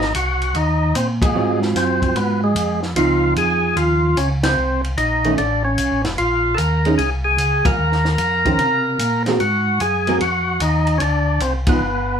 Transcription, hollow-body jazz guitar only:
1.35 2.48 F#3 medium
1.35 2.48 C4 medium
1.35 2.49 F4 medium
2.96 4.09 F3 medium
2.96 4.09 C4 medium
2.96 4.10 D#4 medium
5.25 5.37 D#3 medium
5.25 5.37 A3 medium
5.25 5.37 C#4 medium
6.86 6.98 G#3 medium
6.86 6.98 C#4 medium
6.86 6.98 D#4 medium
8.46 8.58 D#3 medium
8.46 8.58 C#4 medium
8.46 8.58 G4 medium
8.46 8.58 C5 medium
9.27 9.39 G#3 medium
9.27 9.39 C4 medium
9.27 9.40 F#4 medium
9.27 9.40 A#4 medium
10.08 10.19 G#3 medium
10.08 10.20 C4 medium
10.08 10.20 F#4 medium
10.08 10.20 A#4 medium
11.67 11.80 F3 medium
11.67 11.80 B3 medium
11.67 11.80 D#4 medium

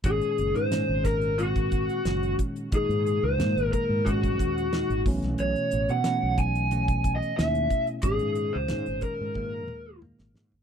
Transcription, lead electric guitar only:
0.06 0.53 G#4 medium
0.56 1.05 C5 medium
1.05 1.40 A#4 medium
1.38 2.35 F#4 medium
2.75 3.21 G#4 medium
3.24 3.72 C5 medium
3.73 4.07 A#4 medium
4.05 5.01 F#4 medium
5.40 5.92 C#5 medium
5.90 6.36 F#5 medium
6.39 7.15 G#5 loud
7.16 7.37 D#5 medium
7.37 7.84 E5 medium
8.03 8.56 G#4 medium
8.53 9.03 C5 medium
9.03 9.98 A#4 medium

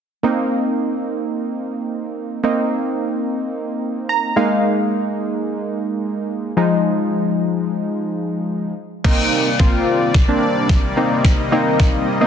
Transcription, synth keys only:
0.23 2.40 A#3 medium
0.23 2.40 C4 medium
0.23 2.40 D#4 medium
2.43 4.33 A#3 medium
2.43 4.33 C4 medium
2.43 4.33 D#4 medium
4.09 4.35 A#5 medium
4.36 6.53 G#3 medium
4.36 6.53 A#3 medium
4.36 6.53 D#4 medium
4.36 4.62 F5 medium
6.57 8.73 F3 medium
6.57 8.73 G#3 medium
6.57 8.73 D#4 medium
9.04 9.49 A#3 medium
9.04 9.49 C4 medium
9.04 9.49 D#4 loud
9.59 10.15 A#3 medium
9.59 10.15 C4 medium
9.59 10.15 F4 loud
10.28 10.84 A#3 medium
10.28 10.84 C4 medium
10.28 10.84 D4 medium
10.97 11.42 A#3 medium
10.97 11.42 C4 medium
10.97 11.42 D#4 medium
11.52 12.08 A#3 loud
11.52 12.08 C4 medium
11.52 12.08 D#4 loud
12.21 12.27 A#3 medium
12.21 12.27 C4 medium
12.21 12.27 D#4 loud

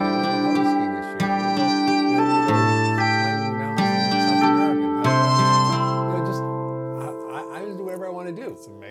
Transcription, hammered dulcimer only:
0.00 3.10 D4 medium
0.00 3.20 E4 medium
0.00 0.12 G4 soft
0.00 1.45 A4 medium
0.00 0.45 C5 medium
0.13 0.19 G4 soft
0.19 0.27 G4 soft
0.27 0.36 G4 soft
0.37 0.43 G4 soft
0.44 0.51 G4 soft
0.51 0.59 G4 soft
0.59 0.65 G4 soft
0.65 0.72 G4 soft
0.72 1.22 G4 soft
1.23 2.97 G4 medium
2.18 2.49 A4 medium
2.50 4.41 A4 medium
2.98 3.76 G4 medium
3.77 6.90 G4 medium
4.41 7.34 A4 medium
5.06 7.70 C5 medium
5.69 8.90 E4 medium

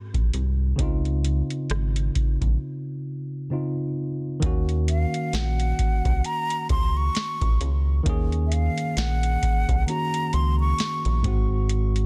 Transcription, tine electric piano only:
0.00 0.28 G#2 medium
0.00 0.29 G#3 medium
0.00 0.30 C4 medium
0.00 0.31 F#4 medium
0.76 3.46 C#3 medium
0.76 3.47 C4 medium
0.80 3.48 D#4 medium
0.80 3.49 F4 medium
3.50 4.42 C#3 medium
3.50 4.42 C4 medium
3.50 4.43 D#4 medium
3.50 4.43 F4 medium
4.40 8.01 D#3 medium
4.40 8.02 A#3 medium
4.44 8.03 C#4 medium
4.44 8.04 F#4 medium
8.03 9.83 D#3 medium
8.03 9.84 A#3 medium
8.07 9.85 C#4 medium
8.07 9.86 G#4 medium
9.87 11.24 D#3 medium
9.87 11.24 A#3 soft
9.87 11.25 C#4 soft
9.87 11.25 F#4 medium
11.21 12.06 G#2 medium
11.21 12.06 G#3 medium
11.25 12.06 C4 medium
11.25 12.06 F#4 medium

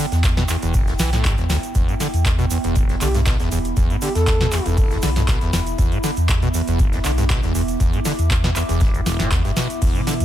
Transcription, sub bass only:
0.12 0.45 E2 medium
0.62 0.95 E1 loud
0.99 1.33 B1 loud
1.38 1.47 E2 loud
1.75 1.85 E1 medium
2.14 2.46 E2 medium
2.64 2.97 E1 loud
3.01 3.35 B1 loud
3.40 3.72 E1 medium
3.77 3.87 E1 loud
4.15 4.48 E2 medium
4.66 4.98 E1 loud
5.03 5.36 B1 loud
5.42 5.74 E1 medium
5.78 5.89 E1 loud
6.17 6.50 E2 medium
6.67 7.00 E1 loud
7.04 7.38 B1 loud
7.43 7.76 E1 medium
7.80 7.90 E1 loud
8.19 8.51 E2 medium
8.69 9.02 E1 loud
9.06 9.40 E1 loud
9.45 9.54 E1 loud
9.82 9.92 E1 loud
10.20 10.24 E2 medium

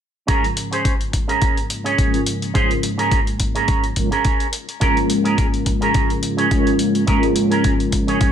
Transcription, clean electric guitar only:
0.27 0.43 C#4 loud
0.27 0.44 G#4 medium
0.27 0.44 A#4 loud
0.56 muted clean electric guitar stroke soft
0.71 0.92 C#4 medium
0.71 0.93 G#4 medium
0.71 0.93 C5 medium
1.12 muted clean electric guitar stroke soft
1.28 1.57 C#4 medium
1.28 1.57 G#4 medium
1.28 1.57 A#4 medium
1.84 2.20 C#4 medium
1.84 2.20 G#4 medium
1.84 2.20 C#5 medium
2.54 2.70 C#4 medium
2.54 2.70 G#4 medium
2.54 2.71 C5 loud
2.82 muted clean electric guitar stroke soft
2.98 3.19 C#4 medium
2.98 3.19 G#4 medium
2.98 3.19 A#4 medium
3.39 muted clean electric guitar stroke soft
3.55 3.83 C#4 medium
3.55 3.84 G#4 medium
3.55 3.84 A#4 medium
4.11 4.46 C#4 medium
4.11 4.46 G#4 medium
4.11 4.47 A#4 medium
4.80 4.96 C#4 loud
4.80 4.97 G#4 medium
4.80 4.97 A#4 loud
5.09 muted clean electric guitar stroke soft
5.24 5.45 C#4 medium
5.24 5.45 G#4 medium
5.24 5.46 A#4 medium
5.65 muted clean electric guitar stroke soft
5.81 6.10 C#4 medium
5.81 6.10 G#4 medium
5.81 6.10 A#4 medium
6.37 6.72 C#4 medium
6.37 6.73 G#4 medium
6.37 6.73 C#5 medium
7.06 7.23 C#4 loud
7.06 7.23 G#4 medium
7.06 7.24 A#4 loud
7.35 muted clean electric guitar stroke soft
7.50 7.71 C#4 medium
7.50 7.72 G#4 medium
7.50 7.72 A#4 medium
7.91 muted clean electric guitar stroke soft
8.07 8.32 C#4 medium
8.07 8.32 G#4 medium
8.07 8.32 C#5 medium

